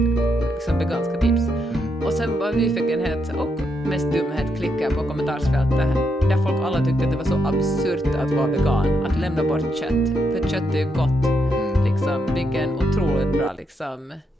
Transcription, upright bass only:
Already playing: A#1
0.68 F2
1.21 D2
1.74 D#2
2.52 A#1
3.05 D#2
3.59 D2
4.38 A1
4.90 D2
5.42 C2
6.21 G2
6.73 C2
7.26 G1
8.05 D2
8.58 G1
9.10 D#2
9.90 A#1
10.43 G2
10.95 C2
11.75 G2
12.28 A1
12.80 G1

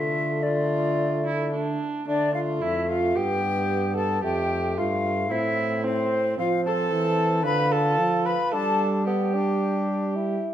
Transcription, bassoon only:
Already playing: A3
0.42 A3
2.07 A3
3.16 B3
4.24 A3
4.77 A3
5.31 C4
5.84 C4
6.37 C4
7.45 F4
8.53 D4
9.07 B3
9.34 D4
10.15 E4

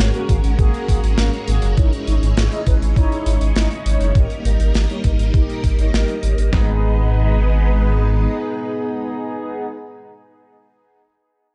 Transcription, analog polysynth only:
0.14 A#3 F#4 A#4
0.29 A#3 F#4 G#4
0.59 A#3 F#4 G#4
0.89 A#3 F#4 G#4
1.18 A#3 F#4 A#4
1.48 A#3 F#4 G#4
1.78 D#4 E4 C#5
2.07 D#4 E4 C#5
2.52 D#4 E4 D#5
2.67 D#4 E4 B4
2.97 D#4 E4 C#5
3.26 D#4 E4 C#5
3.56 D#4 E4 D#5
3.86 D#4 E4 C#5
4.15 D#4 G4 A#4
4.45 D#4 G4 A#4
4.90 D#4 G4 C#5
5.04 D#4 G4 A#4
5.34 D#4 G4 A#4
5.79 D#4 G4 C#5
5.94 D#4 G4 A#4
6.23 D#4 G4 C#5
6.38 D#4 G4 A#4
6.53 B3 D#4 G#4

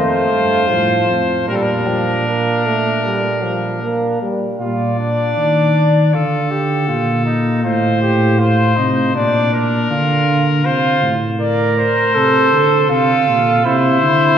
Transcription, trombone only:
Already playing: A3
0.70 F3
1.48 G3
1.87 F3
2.26 A#3
2.65 A3
3.05 G3
3.43 F3
3.83 A#3
4.22 G3

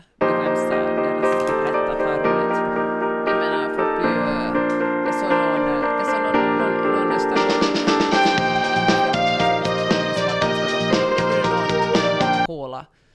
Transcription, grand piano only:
0.21 A#1 A#2 D#4 G4 C5
0.46 D#4 G4 C5
0.71 D#4 G4 D#5
0.97 D#4 G4 C5
1.23 D#4 G4 C5
1.48 D#4 G4 A4
1.74 D#4 G4 D5
1.99 D#4 G4 C5
2.24 A#1 A#2 D#4 G4 A#4
2.50 D#4 G4 A#4
2.76 D#4 G4 A#4
3.01 D#4 G4 A#4
3.27 D#4 G4 A#4
3.52 D#4 G4 A#4
3.78 D#4 G4 A4
4.03 A#1 A#2 D4 A#4 C5
4.54 D4 A#4 C5
4.80 D4 A#4 C5
5.05 D4 A#4 C5
5.30 D4 A#4 C5
5.56 D4 A#4 D5
5.82 D4 A#4 C5
6.08 D4 A#4 C5
6.34 A#1 A#2 D4 G4 A#4
6.59 D4 G4 C5
6.84 D4 G4 A4
7.10 D4 G4 A#4
7.36 D4 G4 A#4
7.61 D4 G4 A#4
7.87 D4 G4 A4
8.13 D4 G4 C5
8.38 A#2 D#4 G4 C5
8.63 D#4 G4 C5
8.89 D#4 G4 C5
9.14 D#4 G4 D5
9.39 D#4 G4 A#4
9.65 D#4 G4 C5
9.90 D#4 G4 C5
10.16 D#4 G4 D#5
10.41 A#2 D#4 G4 A#4
10.67 D#4 G4 A#4
10.93 D#4 G4 A#4
11.18 D#4 G4 A#4
11.44 D#4 G4 A#4
11.69 D#4 G4 A#4
11.94 D#4 G4 A#4
12.20 A#2 D4 A#4 C5

